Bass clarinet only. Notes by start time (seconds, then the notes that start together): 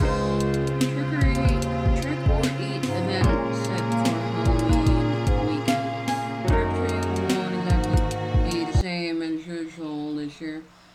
0.00 C#2
1.05 D#2
1.22 D#2
2.03 F2
2.26 F2
2.84 G#2
3.24 A#2
3.65 A#3
3.89 A#3
4.46 A#2
4.69 A#3
4.86 A#2
5.27 G#2
6.49 F#2
7.53 G#2
7.70 G#2
8.52 A#2
8.75 A#2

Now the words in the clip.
Trick or eat, trick or eat event set for Halloween weekend. Trick or treating won't exactly be the same as usual this year.